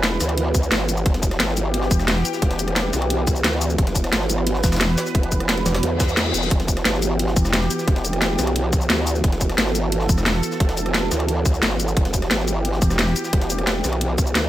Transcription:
Already playing: wobble bass E1, analog synth pad E3 B3 F#4 B4
0.03 snare, closed hi-hat
0.20 wobble bass D2, cross-stick, snare, closed hi-hat, shaker
0.29 cross-stick, closed hi-hat
0.37 closed hi-hat
0.54 kick, closed hi-hat, shaker
0.63 shaker
0.72 wobble bass G1, snare, closed hi-hat
0.89 closed hi-hat, shaker
0.97 shaker
1.06 wobble bass E1, analog synth pad G4, kick, closed hi-hat
1.14 snare, closed hi-hat
1.23 kick, closed hi-hat, shaker
1.31 cross-stick, snare, closed hi-hat
1.40 wobble bass G1, snare, closed hi-hat
1.48 snare
1.57 closed hi-hat, shaker
1.74 closed hi-hat
1.82 snare
1.91 wobble bass E1, kick, closed hi-hat, shaker
1.99 cross-stick, snare, shaker
2.08 snare, closed hi-hat
2.17 snare
2.25 closed hi-hat, shaker
2.34 snare, shaker
2.42 wobble bass E1, kick, closed hi-hat
2.51 snare, closed hi-hat
2.59 closed hi-hat, shaker
2.68 cross-stick, closed hi-hat
2.76 snare, closed hi-hat
2.93 wobble bass B1, cross-stick, snare, closed hi-hat, shaker
3.02 cross-stick, closed hi-hat
3.10 closed hi-hat
3.27 kick, closed hi-hat, shaker
3.36 shaker
3.44 wobble bass D2, snare, closed hi-hat
3.61 closed hi-hat, shaker
3.70 shaker
3.78 wobble bass E1, analog synth pad B4, kick, closed hi-hat
3.87 snare, closed hi-hat
3.95 kick, closed hi-hat, shaker
4.04 cross-stick, snare, closed hi-hat
4.13 wobble bass G1, snare, closed hi-hat
4.21 snare
4.30 closed hi-hat, shaker
4.38 cross-stick
4.47 closed hi-hat
4.55 snare
4.64 wobble bass E1, kick, snare, closed hi-hat, shaker
4.72 cross-stick, snare, closed hi-hat, shaker
4.76 snare, closed hi-hat
4.81 snare, closed hi-hat
4.89 snare
4.98 snare, closed hi-hat, shaker
5.06 snare, shaker
5.15 wobble bass E1, kick, closed hi-hat
5.23 closed hi-hat
5.32 kick, closed hi-hat, shaker
5.40 cross-stick, closed hi-hat
5.49 snare, closed hi-hat
5.57 closed hi-hat
5.66 wobble bass E1, cross-stick, snare, closed hi-hat, shaker
5.74 cross-stick, snare, closed hi-hat
5.83 wobble bass E2, closed hi-hat, reverse cymbal
6.00 kick, snare, closed hi-hat, shaker
6.09 snare, shaker
6.17 snare, closed hi-hat
6.34 wobble bass E1, closed hi-hat, shaker
6.43 shaker
6.51 wobble bass E1, analog synth pad G4, kick, closed hi-hat
6.60 snare, closed hi-hat
6.68 kick, closed hi-hat, shaker
6.77 cross-stick, snare, closed hi-hat
6.85 wobble bass G1, snare, closed hi-hat
6.94 snare
7.02 closed hi-hat, shaker
7.19 closed hi-hat
7.28 snare
7.36 wobble bass E1, kick, closed hi-hat, shaker
7.45 cross-stick, snare, shaker
7.53 snare, closed hi-hat
7.62 snare
7.71 closed hi-hat, shaker
7.79 snare, shaker
7.88 wobble bass E1, kick, closed hi-hat
7.96 snare, closed hi-hat
8.05 closed hi-hat, shaker
8.13 cross-stick, closed hi-hat
8.22 snare, closed hi-hat
8.39 wobble bass B1, cross-stick, snare, closed hi-hat, shaker
8.47 cross-stick, closed hi-hat
8.56 closed hi-hat
8.73 kick, closed hi-hat, shaker
8.81 shaker
8.90 wobble bass D2, snare, closed hi-hat
9.07 closed hi-hat, shaker
9.15 shaker
9.24 wobble bass E1, analog synth pad A4, kick, closed hi-hat
9.32 snare, closed hi-hat
9.41 kick, closed hi-hat, shaker
9.49 cross-stick, snare, closed hi-hat
9.58 wobble bass G1, snare, closed hi-hat
9.66 snare
9.75 closed hi-hat, shaker
9.92 closed hi-hat
10.01 snare
10.09 wobble bass E1, kick, closed hi-hat, shaker
10.18 cross-stick, snare, shaker
10.26 snare, closed hi-hat
10.35 snare
10.43 closed hi-hat, shaker
10.52 snare, shaker
10.60 wobble bass E1, kick, closed hi-hat
10.69 snare, closed hi-hat
10.77 closed hi-hat, shaker
10.86 cross-stick, closed hi-hat
10.94 snare, closed hi-hat
11.11 wobble bass D2, cross-stick, snare, closed hi-hat, shaker
11.20 cross-stick, closed hi-hat
11.28 closed hi-hat
11.45 kick, closed hi-hat, shaker
11.54 shaker
11.63 wobble bass G1, snare, closed hi-hat
11.80 closed hi-hat, shaker
11.88 shaker
11.97 wobble bass E1, analog synth pad G4, kick, closed hi-hat
12.05 snare, closed hi-hat
12.14 kick, closed hi-hat, shaker
12.22 cross-stick, snare, closed hi-hat
12.31 wobble bass G1, snare, closed hi-hat
12.39 snare
12.48 closed hi-hat, shaker
12.65 closed hi-hat
12.73 snare
12.82 wobble bass E1, kick, closed hi-hat, shaker
12.90 cross-stick, snare, shaker
12.99 snare, closed hi-hat
13.07 snare
13.16 closed hi-hat, shaker
13.24 snare, shaker
13.33 wobble bass E1, kick, closed hi-hat
13.41 snare, closed hi-hat
13.50 closed hi-hat, shaker
13.58 cross-stick, closed hi-hat
13.67 snare, closed hi-hat
13.84 wobble bass B1, cross-stick, snare, closed hi-hat, shaker
13.93 cross-stick, closed hi-hat
14.01 closed hi-hat
14.18 kick, closed hi-hat, shaker
14.27 shaker
14.35 wobble bass D2, snare, closed hi-hat

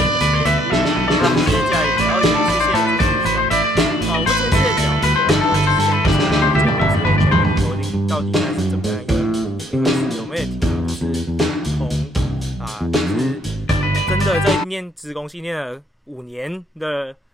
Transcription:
Already playing: clean electric guitar B2 G3 E4 B4 D5, trumpet D5
0.20 fretless electric bass D2, clean electric guitar A4 B4, closed hi-hat
0.33 clean electric guitar C5
0.45 fretless electric bass D2, clean electric guitar G3 A4 E5, trumpet B4, closed hi-hat
0.58 clean electric guitar D5
0.70 fretless electric bass B1, clean electric guitar E4 E5, trumpet A4, snare
0.84 clean electric guitar D5, snare
0.96 fretless electric bass B1, clean electric guitar B2 B4
1.08 clean electric guitar D5, snare
1.20 fretless electric bass B2, clean electric guitar C5, snare
1.24 clean electric guitar E4
1.34 clean electric guitar B4, snare
1.46 fretless electric bass A1, clean electric guitar A2 F#4 C5, trumpet C5, kick, closed hi-hat
1.72 fretless electric bass A1, clean electric guitar F#4 D5, closed hi-hat
1.84 clean electric guitar B4
1.97 fretless electric bass A1, clean electric guitar A3 F#4 B4, trumpet D5, closed hi-hat
2.09 clean electric guitar C5
2.21 fretless electric bass A1, clean electric guitar D5, snare, closed hi-hat
2.25 clean electric guitar E4
2.35 clean electric guitar F#4 A4
2.48 fretless electric bass A1, clean electric guitar A2 B4, closed hi-hat
2.60 clean electric guitar C5
2.74 fretless electric bass A2, clean electric guitar E4 A4, trumpet B4, closed hi-hat
2.85 clean electric guitar F#4 B4
2.99 fretless electric bass A1, clean electric guitar A2 F#4 D5, trumpet C5, kick, closed hi-hat
3.25 fretless electric bass A1, clean electric guitar F#4 B4, closed hi-hat
3.38 clean electric guitar C5
3.50 fretless electric bass A1, clean electric guitar A3 E4 E5, trumpet D5, closed hi-hat
3.64 clean electric guitar F#4 D5
3.75 fretless electric bass A1, clean electric guitar E5, snare, closed hi-hat
3.79 clean electric guitar F#4
3.90 clean electric guitar D5
4.01 fretless electric bass A1, clean electric guitar A2 B4, closed hi-hat
4.14 clean electric guitar D5
4.26 fretless electric bass A1, clean electric guitar F#4 C5, trumpet B4, closed hi-hat
4.39 clean electric guitar B4
4.51 fretless electric bass G1, clean electric guitar G2 E4 B4, trumpet A4, kick, closed hi-hat
4.77 fretless electric bass D2, clean electric guitar E4 D5, closed hi-hat
4.92 clean electric guitar B4
5.02 fretless electric bass D2, clean electric guitar G3 A4 B4, trumpet B4, closed hi-hat
5.16 clean electric guitar C5
5.27 fretless electric bass G1, clean electric guitar E4 D5, snare, closed hi-hat
5.33 trumpet A4
5.41 clean electric guitar A4
5.52 fretless electric bass G1, clean electric guitar D3 B4, closed hi-hat
5.67 clean electric guitar C5
5.78 fretless electric bass G2, clean electric guitar E4 A4, closed hi-hat
5.92 clean electric guitar B4
6.04 fretless electric bass G1, clean electric guitar G2 E4 D5, trumpet G4, kick, snare
6.19 snare
6.29 fretless electric bass D2, clean electric guitar E4 B4, snare
6.42 clean electric guitar C5, high tom
6.55 fretless electric bass D2, clean electric guitar G3 E4 E5, high tom
6.67 clean electric guitar D5, mid tom
6.80 fretless electric bass G1, clean electric guitar E4 E5, mid tom
6.94 clean electric guitar D5, mid tom
7.05 fretless electric bass G1, clean electric guitar D3 B4, mid tom
7.18 clean electric guitar D5, floor tom
7.31 fretless electric bass G2, clean electric guitar B4 C5, floor tom
7.43 clean electric guitar B4, floor tom
7.57 fretless electric bass G2, kick, closed hi-hat
7.83 closed hi-hat
7.94 fretless electric bass G2
8.08 closed hi-hat
8.19 fretless electric bass G2
8.33 snare, closed hi-hat
8.57 fretless electric bass F#2, closed hi-hat
8.84 fretless electric bass G#2, closed hi-hat
9.08 fretless electric bass A2, kick, closed hi-hat
9.34 closed hi-hat
9.47 fretless electric bass G2
9.59 closed hi-hat
9.73 fretless electric bass C3
9.85 snare, closed hi-hat
10.10 fretless electric bass A2, closed hi-hat
10.36 fretless electric bass B1, closed hi-hat
10.61 fretless electric bass E2, kick, closed hi-hat
10.88 closed hi-hat
11.01 fretless electric bass E2
11.14 closed hi-hat
11.27 fretless electric bass E2
11.39 snare, closed hi-hat
11.64 fretless electric bass D2, closed hi-hat
11.90 fretless electric bass D2, closed hi-hat
12.15 fretless electric bass C2, kick, closed hi-hat
12.41 closed hi-hat
12.55 fretless electric bass B1
12.67 closed hi-hat
12.81 fretless electric bass E2
12.93 snare, closed hi-hat
13.18 fretless electric bass C3, closed hi-hat
13.44 fretless electric bass G#1, closed hi-hat
13.69 fretless electric bass G1, clean electric guitar G2 D5, kick, closed hi-hat
13.83 clean electric guitar B4
13.94 clean electric guitar B4 D5, closed hi-hat
14.08 fretless electric bass G1, clean electric guitar B4
14.20 clean electric guitar G3 D5, closed hi-hat
14.33 fretless electric bass G1, clean electric guitar G4
14.46 clean electric guitar A4 B4, snare, closed hi-hat

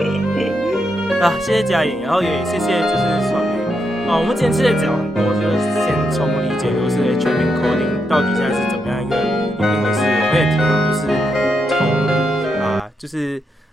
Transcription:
0.00 upright piano G1 G2, saxophone section A#4
0.23 saxophone section C5
0.36 upright piano A#3 C4 D4 D#4 F4
0.73 upright piano G2, saxophone section A#4
0.97 saxophone section A#4
1.09 upright piano G3 A#3 F4, saxophone section C#5
1.47 upright piano C2, saxophone section C5
1.84 upright piano A#3 C4 E4
2.20 upright piano F2, saxophone section C4 F4 G#4 D#5
2.45 saxophone section C4 F4 G#4 D#5
2.57 upright piano F3 G#3 D#4, saxophone section D#4 G#4 C5 F5
2.81 saxophone section D#4 G#4 C5 F5
2.94 upright piano C2
3.18 saxophone section C4 F4 G#4 D#5
3.30 upright piano F3 G#3 D#4
3.55 saxophone section G#3 D#4 F4 C5
3.67 upright piano A#1 A#2, saxophone section A#3 F4 G#4 C#5
4.05 upright piano G#3 A#3 C#4
4.30 saxophone section G3 C#4 D#4 A#4
4.41 upright piano D#2 G3
4.66 saxophone section G3 C#4 D#4 A#4
4.78 upright piano G3 C#4 D#4
5.15 upright piano G#2, saxophone section G#3 D#4 F4 C5
5.39 saxophone section G#3 D#4 F4 C5
5.51 upright piano G#3 C4 F4, saxophone section C4 F4 G#4 D#5
5.75 saxophone section C4 F4 G#4 D#5
5.89 upright piano D#2
6.12 saxophone section G#3 D#4 F4 C5
6.26 upright piano G#3 C4 F4
6.50 saxophone section F3 C4 D#4 G#4
6.62 upright piano B1 B2, saxophone section F#3 B3 D4 A4
6.99 upright piano A3 B3 D4
7.24 saxophone section D3 G#3 B3 F#4
7.37 upright piano E2
7.62 saxophone section D3 G#3 B3 F#4
7.72 upright piano F#3 G#3 D4 E4
8.10 upright piano F#2 A#3, saxophone section C#4 G#4 A#4 F#5
8.36 saxophone section C#4 G#4 A#4 F#5
8.47 upright piano F#3 G#3 A#3 F4, saxophone section F4 A#4 C#5 G#5
8.85 upright piano C#2
9.11 saxophone section C#4 G#4 A#4 F5
9.22 upright piano F#3 G#3 A#3 F4
9.59 upright piano G#2, saxophone section D#4 G#4 C5 F#5
9.84 saxophone section D#4 G#4 C5 F#5
9.96 upright piano G#3 C4 F#4, saxophone section F#4 C5 D#5 G#5
10.20 saxophone section F#4 C5 D#5 G#5
10.32 upright piano D#2 D#3
10.59 saxophone section D#4 G#4 C5 F#5
10.69 upright piano G#3 C4 F#4
11.06 upright piano C#2, saxophone section C4 F4 G#4 D#5
11.33 saxophone section C#4 G#4 C5 D#5
11.42 upright piano C4 C#4 F4
11.69 saxophone section C#4 G#4 C5 F5
11.80 upright piano G#1 C3
12.07 saxophone section C#4 G#4 C5 F5
12.17 upright piano C4 C#4 F4
12.42 saxophone section C#4 G4 A#4 D#5
12.54 upright piano G2

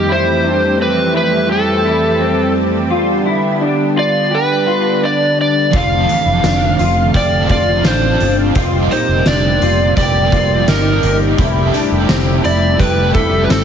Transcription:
Already playing: analog synth pad F2 G3 G4, electric slide guitar G4
0.08 analog synth pad E3 A3 C4, clean electric guitar E4
0.12 electric slide guitar C5
0.44 clean electric guitar D4
0.79 clean electric guitar C4, electric slide guitar B4
1.14 clean electric guitar E4, electric slide guitar B4
1.50 clean electric guitar G4, electric slide guitar A4
1.85 clean electric guitar E4
2.19 clean electric guitar C4
2.90 analog synth pad D3 B3 D4, clean electric guitar F4
3.26 clean electric guitar E4
3.61 clean electric guitar D4
3.96 clean electric guitar F4, electric slide guitar D5
4.31 clean electric guitar G4, electric slide guitar B4
4.67 clean electric guitar F4
5.02 clean electric guitar D4, electric slide guitar D5
5.41 electric slide guitar D5
5.71 fingered electric bass F1, analog synth pad C3 A3 C4 F5, overdriven electric guitar D3 F3 C4, clean electric guitar F4, kick, closed hi-hat
5.76 overdriven electric guitar A4 C5, electric slide guitar F5
6.08 clean electric guitar E3, closed hi-hat
6.25 fingered electric bass F1
6.43 fingered electric bass F1, clean electric guitar D4, snare, closed hi-hat, tambourine
6.79 fingered electric bass F1, clean electric guitar F4, closed hi-hat
7.14 fingered electric bass F1, overdriven electric guitar D3 F3 C4 F4 A4 C5, clean electric guitar G4, electric slide guitar D5, kick, closed hi-hat
7.49 fingered electric bass F1, clean electric guitar F4, electric slide guitar D5, kick, closed hi-hat
7.84 fingered electric bass A1, overdriven electric guitar C4 F4 C5, clean electric guitar D4, electric slide guitar C5, snare, closed hi-hat, tambourine
7.89 overdriven electric guitar A4
8.20 fingered electric bass G1, closed hi-hat
8.55 fingered electric bass F1, analog synth pad A#2 G3 A#3 G4, overdriven electric guitar D3 F3 G3 G4 A#4 D#5, clean electric guitar F4, kick, closed hi-hat
8.91 overdriven electric guitar G3 G4 A#4, clean electric guitar D#4, electric slide guitar C5, closed hi-hat
9.08 fingered electric bass F1
9.26 fingered electric bass F1, clean electric guitar D4, electric slide guitar D5, snare, closed hi-hat, tambourine
9.61 fingered electric bass F1, clean electric guitar F4, closed hi-hat
9.96 fingered electric bass F1, overdriven electric guitar D3 F3 G3 G4 A#4, clean electric guitar G4, electric slide guitar D5, kick, closed hi-hat
10.32 fingered electric bass F1, clean electric guitar F4, kick, closed hi-hat
10.67 fingered electric bass G1, overdriven electric guitar G3 G4 A#4, clean electric guitar D#4, electric slide guitar A#4, snare, closed hi-hat, tambourine
10.72 overdriven electric guitar D#5
11.03 fingered electric bass G1, closed hi-hat
11.37 fingered electric bass F1, analog synth pad C3 G3 A3 E4, overdriven electric guitar F3 G3 C4 E4 G4 A4, clean electric guitar E4, kick, closed hi-hat
11.73 clean electric guitar D4, overdriven electric guitar E4 G4 A4, closed hi-hat
11.78 overdriven electric guitar C4
11.91 fingered electric bass F1
12.09 fingered electric bass F1, clean electric guitar C4, snare, closed hi-hat, tambourine
12.44 fingered electric bass F1, clean electric guitar E4, electric slide guitar D5, closed hi-hat
12.77 fingered electric bass F1, overdriven electric guitar F3 G3 C4, clean electric guitar G4, electric slide guitar B4, kick, closed hi-hat
12.82 overdriven electric guitar E4 G4 A4
13.14 fingered electric bass F1, clean electric guitar E4, electric slide guitar A4, kick, closed hi-hat
13.44 electric slide guitar B4
13.49 fingered electric bass G1, clean electric guitar C4, electric slide guitar A4, snare, closed hi-hat, tambourine

